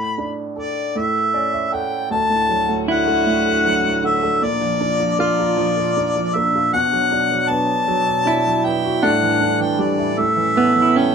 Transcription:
Already playing: upright piano A2, harmonica B5
0.18 upright piano D4
0.56 upright piano A4, harmonica D5
0.96 upright piano A2, harmonica E5
1.34 upright piano C#4 D5
1.53 upright piano E5
1.72 upright piano A4 F#5, harmonica G5
2.10 upright piano D2, string section D2 D3 E4 F#4, harmonica A5
2.30 upright piano A2
2.49 upright piano F#3
2.69 upright piano A2
2.87 upright piano D3, clean electric guitar E4, harmonica F#5
3.07 upright piano A3
3.26 upright piano A2
3.46 upright piano A4
3.65 upright piano F#3
3.84 upright piano A2
4.03 upright piano D3, harmonica E5
4.23 upright piano A3
4.42 upright piano A#2, string section A#2 F3 D4 A#4, harmonica D5
4.61 upright piano F3
4.81 upright piano D4
5.00 upright piano F3
5.19 upright piano A#3, clean electric guitar F4, harmonica D5
5.39 upright piano F4
5.57 upright piano F3
5.76 upright piano A#4
5.97 upright piano D4
6.16 upright piano F3
6.35 upright piano A#3, harmonica E5
6.55 upright piano F4
6.73 string section B2 F#3, upright piano B2, harmonica F#5
6.93 upright piano F#3
7.12 upright piano D4
7.31 upright piano F#3
7.49 upright piano B3, harmonica A5
7.88 upright piano F#3
8.07 upright piano D5
8.26 upright piano D4, clean electric guitar E4
8.46 upright piano F#3
8.64 upright piano B3, harmonica G5
8.84 upright piano F#4
9.03 upright piano A2, string section A2 G3 A4, clean electric guitar D4, harmonica F#5
9.23 upright piano E3
9.41 upright piano D4
9.60 upright piano E3, harmonica G5
9.79 upright piano G3, harmonica D5
9.98 upright piano E4
10.18 upright piano A2, string section G3 C#4, harmonica E5
10.37 upright piano E3
10.55 clean electric guitar B3, upright piano E4
10.75 upright piano E3
10.82 clean electric guitar E4
10.96 upright piano C#4, clean electric guitar C#4, harmonica G5

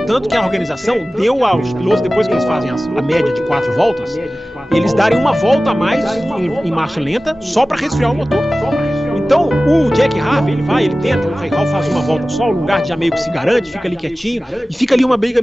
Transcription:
Already playing: upright piano G2 D3 G3 B3
0.32 grand piano E5
1.52 upright piano B2
1.91 upright piano F#3, grand piano D#5
2.11 grand piano E5
2.32 upright piano B3, grand piano D#5
2.72 upright piano D#4
3.12 grand piano B4
3.52 grand piano B4
4.72 upright piano A2, grand piano C5
5.12 upright piano E3, grand piano E5
5.33 grand piano D5
5.52 upright piano A3
5.91 upright piano C4, grand piano E5
7.91 upright piano D2
8.31 upright piano A2, grand piano D5
8.52 grand piano E5
8.72 upright piano D3, grand piano D5
9.12 upright piano G3
9.51 upright piano D2, grand piano B4
9.91 upright piano A2, grand piano A4
10.31 upright piano D3
10.71 upright piano F#3
11.11 upright piano G2, grand piano B4
11.51 upright piano D3, grand piano D5
11.91 upright piano B3
12.32 upright piano D4
12.72 grand piano D5
13.12 grand piano E5

